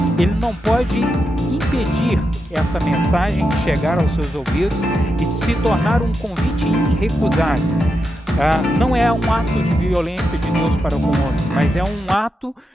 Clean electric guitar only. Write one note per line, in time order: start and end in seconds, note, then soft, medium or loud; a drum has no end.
0.18 0.31 D4 loud
0.18 0.31 G4 medium
0.18 0.31 A4 loud
0.42 muted clean electric guitar stroke soft
0.78 muted clean electric guitar stroke soft
0.90 muted clean electric guitar stroke medium
1.02 1.14 D4 medium
1.02 1.14 G4 medium
1.02 1.14 A4 loud
1.26 muted clean electric guitar stroke loud
1.38 muted clean electric guitar stroke soft
1.61 1.85 D4 medium
1.61 1.85 A4 medium
1.61 1.85 C5 medium
1.85 2.24 E4 medium
1.85 2.24 F4 medium
1.85 2.24 C5 medium
2.33 muted clean electric guitar stroke soft
2.69 muted clean electric guitar stroke soft
2.81 muted clean electric guitar stroke medium
2.93 3.04 E4 medium
2.93 3.05 F4 medium
2.93 3.05 C5 loud
3.16 muted clean electric guitar stroke loud
3.28 muted clean electric guitar stroke soft
3.52 3.76 E4 medium
3.52 3.76 F4 medium
3.52 3.76 C5 medium
3.99 4.12 D4 loud
3.99 4.12 G4 medium
3.99 4.12 A4 loud
4.23 muted clean electric guitar stroke soft
4.59 muted clean electric guitar stroke soft
4.70 muted clean electric guitar stroke medium
4.83 4.95 D4 medium
4.83 4.95 G4 medium
4.83 4.95 C5 loud
5.07 muted clean electric guitar stroke loud
5.18 muted clean electric guitar stroke soft
5.42 5.65 D4 medium
5.42 5.66 A4 medium
5.42 5.66 D5 loud
5.66 6.04 E4 medium
5.66 6.05 F4 medium
5.66 6.05 C5 medium
6.14 muted clean electric guitar stroke soft
6.50 muted clean electric guitar stroke soft
6.61 muted clean electric guitar stroke medium
6.73 6.85 E4 medium
6.73 6.85 F4 medium
6.73 6.86 C5 medium
6.97 muted clean electric guitar stroke loud
7.09 muted clean electric guitar stroke soft
7.33 7.57 E4 medium
7.33 7.57 F4 medium
7.33 7.57 A4 medium
7.80 7.93 D4 loud
7.80 7.93 G4 loud
7.80 7.93 A4 loud
8.04 muted clean electric guitar stroke soft
8.40 muted clean electric guitar stroke soft
8.52 muted clean electric guitar stroke medium
8.64 8.76 D4 medium
8.64 8.76 G4 medium
8.64 8.76 A4 medium
8.88 muted clean electric guitar stroke loud
8.99 muted clean electric guitar stroke soft
9.23 9.47 D4 medium
9.23 9.47 A4 medium
9.23 9.47 D5 medium
9.47 9.86 E4 medium
9.47 9.86 F4 medium
9.47 9.86 C5 loud
9.95 muted clean electric guitar stroke soft
10.31 muted clean electric guitar stroke soft
10.42 muted clean electric guitar stroke medium
10.54 10.66 E4 medium
10.54 10.66 F4 medium
10.54 10.67 D5 loud
10.78 muted clean electric guitar stroke loud
10.90 muted clean electric guitar stroke soft
11.14 11.38 E4 medium
11.14 11.38 F4 medium
11.14 11.38 C5 medium
11.61 11.74 D4 loud
11.61 11.74 G4 medium
11.61 11.74 A4 loud
11.85 muted clean electric guitar stroke soft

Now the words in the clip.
ele não pode impedir essa mensagem de chegar aos seus ouvidos e se tornar um convite irrecusável. Ah, não é um ato de violência de Deus para com o homem, mas é um ato